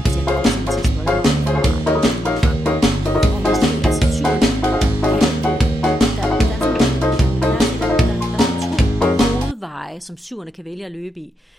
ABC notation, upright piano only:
X:1
M:4/4
L:1/16
Q:"Swing" 1/4=151
K:Abmix
V:1 name="Upright piano"
[fa]2 [FAcdf] [FAcdf] z2 [FAcdf] z3 [FAcdf] z3 [FAcda] [FAcdf] | z2 [E=GBde] [EGBde] z2 [EGBdf] z3 [EGBdf] z3 [EGBde] [EGBde] | z2 [EGAce] [EGAcg] z2 [EGAce] z3 [EGAcg] z3 [EGAcg] [EGAcf] | z2 [EGAde] [EGAd] z2 [EGAdg] z3 [EGAdg] z3 [EGAdf] [EGAdg] |
z2 [EF=Ace] [EFAce] z2 [EFAce] z3 [EFAce] z3 [EFAcf] [EFAce] | z2 [ac']2 b2 [fa]4 [EGABd] z [bd']2 [fa]2 |]
V:2 name="Upright piano" clef=bass
D,6 z8 z2 | E,6 z8 z2 | A,,6 z8 z2 | A,,6 z8 z2 |
=A,,6 z8 z2 | B,,6 z2 A,,6 z2 |]